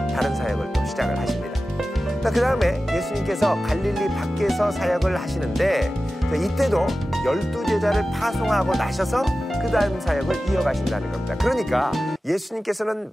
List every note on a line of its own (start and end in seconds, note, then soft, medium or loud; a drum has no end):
0.00 0.16 D2 loud
0.00 0.32 G3 medium
0.00 2.57 G3 medium
0.00 0.32 A#3 medium
0.00 0.33 F4 medium
0.00 2.57 F4 medium
0.00 2.58 G4 medium
0.00 0.33 C5 medium
0.00 2.58 D5 medium
0.00 0.23 F5 medium
0.09 snare soft
0.09 ride medium
0.21 0.44 D2 medium
0.21 0.77 G5 loud
0.21 snare loud
0.21 hi-hat pedal medium
0.21 ride medium
0.34 0.85 G3 medium
0.34 0.85 A#3 medium
0.34 0.86 F4 medium
0.34 0.86 C5 medium
0.48 0.60 D2 medium
0.48 hi-hat pedal medium
0.48 ride medium
0.63 muted fretless electric bass stroke soft
0.74 0.86 D2 loud
0.74 1.02 A5 medium
0.74 kick loud
0.74 hi-hat pedal medium
0.74 ride medium
0.88 1.38 G3 medium
0.88 1.39 A#3 medium
0.88 1.39 F4 medium
0.88 1.39 A4 medium
1.01 1.24 C2 medium
1.01 1.29 F5 medium
1.01 hi-hat pedal medium
1.01 ride medium
1.16 ride medium
1.27 1.40 A#1 medium
1.27 1.77 D5 medium
1.27 snare medium
1.27 hi-hat pedal medium
1.27 ride medium
1.41 1.91 G3 medium
1.41 1.92 A#3 medium
1.41 1.92 F4 medium
1.41 1.92 C5 medium
1.55 muted fretless electric bass stroke soft
1.55 kick medium
1.55 hi-hat pedal medium
1.55 ride medium
1.68 1.79 G1 medium
1.68 ride medium
1.79 2.08 C5 medium
1.79 hi-hat pedal medium
1.79 ride medium
1.92 2.18 D2 medium
1.92 2.44 G3 medium
1.92 2.45 A#3 medium
1.92 2.45 F4 medium
1.92 2.45 A#4 medium
1.92 kick medium
1.97 snare soft
2.06 2.57 D5 medium
2.06 hi-hat pedal medium
2.06 ride medium
2.22 2.50 D2 medium
2.22 ride medium
2.35 snare loud
2.35 hi-hat pedal medium
2.35 ride medium
2.48 2.59 G1 medium
2.48 2.61 G3 medium
2.48 2.62 A#3 medium
2.48 2.62 F4 medium
2.48 2.62 A#4 medium
2.60 2.96 A1 medium
2.60 6.84 E3 medium
2.60 2.99 B3 medium
2.60 2.99 C#4 medium
2.60 6.84 C#4 medium
2.60 2.99 G#4 medium
2.60 2.99 A4 medium
2.60 kick loud
2.60 hi-hat pedal medium
2.60 ride medium
2.75 ride medium
2.88 3.38 E5 loud
2.88 hi-hat pedal medium
2.88 ride medium
3.00 3.52 B3 medium
3.00 3.52 C#4 medium
3.00 3.51 G#4 medium
3.00 3.52 A4 medium
3.00 muted fretless electric bass stroke soft
3.14 3.26 G#1 medium
3.14 hi-hat pedal medium
3.14 ride medium
3.29 snare soft
3.41 3.75 A2 medium
3.41 3.97 A5 loud
3.41 snare medium
3.41 hi-hat pedal medium
3.41 ride medium
3.55 4.06 A3 medium
3.55 4.06 B3 medium
3.55 4.06 C#4 medium
3.55 4.06 A4 medium
3.69 kick medium
3.69 hi-hat pedal medium
3.69 ride medium
3.82 3.93 A1 medium
3.82 snare soft
3.96 4.51 G#5 medium
3.96 hi-hat pedal medium
3.96 ride medium
4.09 4.42 E2 medium
4.09 4.59 B3 medium
4.09 4.60 C#4 medium
4.09 4.59 G#4 medium
4.09 4.60 A4 medium
4.09 snare soft
4.23 hi-hat pedal medium
4.23 ride soft
4.36 ride medium
4.48 4.71 E2 loud
4.48 4.74 F#5 loud
4.48 snare loud
4.48 hi-hat pedal medium
4.48 ride medium
4.62 5.13 B3 medium
4.62 5.13 C#4 medium
4.62 5.12 G#4 medium
4.62 5.13 A4 medium
4.74 4.87 E2 medium
4.74 6.85 B3 medium
4.74 5.51 E5 medium
4.74 hi-hat pedal medium
4.74 ride medium
4.88 muted fretless electric bass stroke soft
5.02 5.13 E2 loud
5.02 kick loud
5.02 hi-hat pedal medium
5.02 ride medium
5.14 5.65 G#3 medium
5.14 5.65 B3 medium
5.14 5.65 C#4 medium
5.14 5.66 E4 medium
5.29 5.51 C#2 medium
5.29 hi-hat pedal medium
5.29 ride medium
5.43 ride medium
5.55 5.66 C#2 medium
5.55 snare loud
5.55 hi-hat pedal medium
5.55 ride medium
5.69 6.19 B3 medium
5.69 6.20 C#4 medium
5.69 6.19 G#4 medium
5.69 6.20 A4 medium
5.69 snare soft
5.82 muted fretless electric bass stroke soft
5.82 kick medium
5.82 hi-hat pedal medium
5.82 ride medium
5.96 6.07 A1 medium
5.96 ride medium
6.09 hi-hat pedal medium
6.09 ride medium
6.22 6.44 E2 medium
6.22 6.72 B3 medium
6.22 6.73 C#4 medium
6.22 6.72 G#4 medium
6.22 6.73 A4 loud
6.22 kick medium
6.35 hi-hat pedal medium
6.35 ride medium
6.48 6.77 E2 medium
6.48 snare soft
6.48 ride medium
6.61 snare medium
6.61 hi-hat pedal medium
6.74 6.87 C#2 medium
6.74 6.88 G#3 medium
6.74 6.88 B3 medium
6.74 6.88 C#4 medium
6.74 6.88 G#4 loud
6.86 7.22 F1 medium
6.86 7.25 F3 medium
6.86 11.37 F3 medium
6.86 11.37 A#3 medium
6.86 7.25 C4 medium
6.86 11.37 C4 medium
6.86 7.26 D#4 medium
6.86 11.37 D#4 medium
6.86 7.26 A#4 medium
6.86 snare medium
6.86 hi-hat pedal medium
7.01 floor tom medium
7.13 7.69 A#5 loud
7.13 hi-hat pedal medium
7.13 ride medium
7.28 7.78 F3 medium
7.28 7.78 C4 medium
7.28 7.79 D#4 medium
7.28 7.79 A#4 medium
7.28 muted fretless electric bass stroke soft
7.41 7.53 D#2 medium
7.41 hi-hat pedal medium
7.41 ride medium
7.64 8.01 F2 medium
7.64 7.94 A5 medium
7.64 snare loud
7.64 hi-hat pedal medium
7.64 ride medium
7.81 8.32 F3 medium
7.81 8.32 C4 medium
7.81 8.32 D#4 medium
7.81 8.33 A#4 medium
7.92 8.43 G5 loud
7.92 kick medium
7.92 hi-hat pedal medium
7.92 ride medium
8.08 8.19 F1 medium
8.21 hi-hat pedal medium
8.21 ride medium
8.33 8.68 C2 medium
8.33 8.84 F3 medium
8.33 8.84 C4 medium
8.33 8.85 D#4 medium
8.33 8.85 A#4 medium
8.33 snare soft
8.44 8.49 F5 medium
8.44 hi-hat pedal medium
8.44 ride soft
8.61 ride medium
8.66 8.74 A5 medium
8.72 8.97 C2 loud
8.72 9.28 G5 medium
8.72 snare loud
8.72 hi-hat pedal medium
8.72 ride medium
8.86 9.37 F3 medium
8.86 9.38 C4 medium
8.86 9.38 D#4 medium
8.86 9.38 C5 medium
9.01 9.12 C2 medium
9.01 hi-hat pedal medium
9.01 ride medium
9.14 muted fretless electric bass stroke soft
9.24 9.39 C2 loud
9.24 9.50 A5 medium
9.24 kick loud
9.24 hi-hat pedal medium
9.24 ride medium
9.40 9.91 F3 medium
9.40 9.91 C4 medium
9.40 9.91 D#4 medium
9.40 9.92 A4 medium
9.50 9.76 A1 medium
9.50 9.80 F5 medium
9.50 hi-hat pedal medium
9.50 ride medium
9.68 snare soft
9.68 ride medium
9.76 10.34 D5 medium
9.80 9.92 A#1 medium
9.80 snare loud
9.80 hi-hat pedal medium
9.80 ride medium
9.93 10.44 F3 medium
9.93 10.44 C4 medium
9.93 10.44 D#4 medium
9.93 10.45 F4 medium
10.07 muted fretless electric bass stroke soft
10.07 kick medium
10.07 hi-hat pedal medium
10.07 ride medium
10.21 10.33 F1 medium
10.21 snare soft
10.21 ride medium
10.30 10.57 C5 medium
10.30 hi-hat pedal medium
10.30 ride medium
10.46 10.70 C2 medium
10.46 10.97 F3 medium
10.46 10.98 C4 medium
10.46 10.98 D#4 medium
10.46 10.98 A4 medium
10.46 kick medium
10.57 11.08 D5 medium
10.57 hi-hat pedal medium
10.57 ride medium
10.74 11.01 C2 medium
10.74 snare soft
10.74 ride medium
10.87 snare loud
10.87 hi-hat pedal medium
10.87 ride medium
11.01 11.34 A#1 medium
11.01 11.40 F3 medium
11.01 11.41 C4 medium
11.01 11.41 D#4 medium
11.01 11.41 A#4 medium
11.13 hi-hat pedal medium
11.13 ride medium
11.27 ride medium
11.40 11.52 D#2 loud
11.40 12.16 D#3 medium
11.40 12.16 F4 medium
11.40 12.16 G4 loud
11.40 11.95 A#5 loud
11.40 kick loud
11.40 hi-hat pedal medium
11.40 ride medium
11.53 12.04 F3 medium
11.53 12.04 D4 medium
11.53 12.04 D#4 medium
11.53 12.05 G4 medium
11.53 muted fretless electric bass stroke soft
11.67 11.78 D2 medium
11.67 hi-hat pedal medium
11.67 ride medium
11.80 snare soft
11.92 12.16 D#3 medium
11.92 12.16 A5 loud
11.92 snare loud
11.92 hi-hat pedal medium
11.92 ride medium
12.07 12.16 F3 medium
12.07 12.16 D4 medium
12.07 12.16 D#4 medium
12.07 12.16 A#4 medium
12.07 snare soft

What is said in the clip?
다른 사역을 또 시작을 하십니다. 그 다음에 예수님께서 갈릴리 밖에서 사역을 하시는데 이때도 열두 제자를 파송하고 나셔서 그 다음 사역을 이어가신다는 겁니다. 그러니까 예수님께서는